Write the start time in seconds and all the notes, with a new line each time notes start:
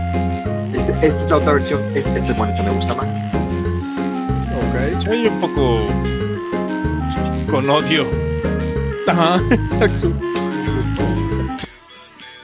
Already playing: F2 F5
0.13 C4 F4 G#4, high conga, short guiro
0.29 F5, short guiro
0.45 G#2 F4 D#5, cowbell, low conga, long guiro
0.70 G4
0.77 C2 C4 F4 G#4 D#5, high conga, low conga, short guiro
0.94 G#4 F5, short guiro
1.09 F2 G#4 C5, cowbell, long guiro
1.41 C4 F4 G#4, high conga, short guiro
1.57 C5, short guiro
1.73 G#2, cowbell, long guiro
1.89 A#4
2.05 C2 C4 F4 G#4 C5, high conga, short guiro
2.20 F5, short guiro
2.37 F2, cowbell, long guiro
2.69 C4 F4 G#4, high conga, short guiro
2.85 short guiro
3.01 G#2, cowbell, low conga, long guiro
3.33 D#2 C4 D#4 F4 G#4, high conga, low conga, low timbale, short guiro
3.48 F2 F4, short guiro
3.65 F2, cowbell, long guiro
3.81 C#4
3.97 C4 F4 G#4, cowbell, high conga, short guiro
4.14 C4, short guiro
4.29 C2, cowbell, high conga, low conga, long guiro
4.45 A#3
4.61 C2 C4 F4 G#4, cowbell, high conga, low timbale, short guiro
4.77 short guiro
4.93 F2 C4, cowbell, high conga, long guiro
5.09 D#4
5.24 C4 F4 G#4, cowbell, high conga, short guiro
5.40 F4, short guiro
5.56 C2, cowbell, high conga, low conga, long guiro
5.88 C2 C4 F4 G#4, cowbell, high conga, short guiro
6.04 G#4, short guiro
6.20 G#2, cowbell, long guiro
6.36 F4
6.52 C4 D#4 G#4, cowbell, high conga, short guiro
6.68 D#4, short guiro
6.84 D#2, cowbell, high conga, low conga, long guiro
7.00 C4
7.16 D#2 C4 D#4 G4, cowbell, high conga, short guiro
7.32 short guiro
7.47 G#2 D#4, cowbell, high conga, long guiro
7.64 G#4
7.79 C4 D#4 G#4, cowbell, high conga, short guiro
7.96 A#4, short guiro
8.12 D#2, cowbell, high conga, low conga, long guiro
8.43 D#2 C4 D#4 G#4 A#4, cowbell, high conga, low timbale, short guiro
8.60 A#4, short guiro
8.75 C#2, cowbell, high conga, long guiro
8.92 G#4
9.07 C#4 F4 G#4, cowbell, high conga, short guiro
9.24 F4, short guiro
9.39 G#1, cowbell, high conga, low conga, long guiro
9.57 D#4
9.71 G#1 C#4 F4 G#4, cowbell, high conga, short guiro
9.87 short guiro
10.02 C#2, cowbell, high conga, low conga, long guiro
10.20 F4
10.34 C#4 F4 G#4, cowbell, high conga, short guiro
10.51 D#4, short guiro
10.67 G#1, cowbell, high conga, low conga, long guiro
10.84 C#4
10.98 G#1 C#4 D#4 F4 G#4, cowbell, high conga, low timbale, short guiro
11.15 E4, short guiro
11.31 C2, cowbell, high conga, long guiro
11.48 C4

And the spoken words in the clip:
Este- esta es la otra versión. Este, este, bueno, esta me gusta más. Ok. Se oye un poco con odio. Ajá, exacto.